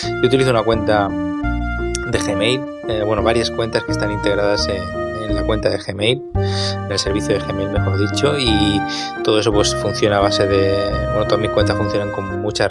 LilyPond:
<<
  \new Staff \with { instrumentName = "Accordion" } { \time 9/8 \key ees \major \tempo 4. = 57 f''8. d''8. d''8 f''16 f''8. d''8. d''8 ees''16 | d''8. bes'16 bes'4 ees''4. r4 | d''8. c''16 d''4 f''4 g''4 r8 | ees''8. d''16 ees''4 ees''4 c''4 r8 | }
  \new Staff \with { instrumentName = "Grand piano" } { \time 9/8 \key ees \major f'4 d'8 d'4 f'8 d'4 f'8 | f'4 ees'8 ees'4 f'8 ees'4 f'8 | g'4 d'8 d'4 ees'8 d'4 f'8 | f'4 ees'8 ees'4 f'8 ees'4 f'8 | }
  \new Staff \with { instrumentName = "Woodwind section" } { \time 9/8 \key ees \major << { r1 r8 | r1 r8 | <bes, g'>1~ <bes, g'>8 | <c ees'>1~ <c ees'>8 | } \\ { r1 r8 | r1 r8 | bes1~ bes8~ | bes1~ bes8 | } >> }
  \new Staff \with { instrumentName = "Upright bass" } { \clef bass \time 9/8 \key ees \major bes,,4 f,4 bes,,4 f,8 r4 | ees,4 bes,,4 ees,4 bes,,8 r4 | g,4 d,4 g,4 d,8 r4 | c,4 g,4 c,4 g,8 r4 | }
>>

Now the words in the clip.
Yo utilizo una cuenta de Gmail, eh, bueno, varias cuentas que están integradas en, en la cuenta de Gmail, en el servicio de Gmail, mejor dicho, y todo eso pues funciona a base de, bueno, todas mis cuentas funcionan con muchas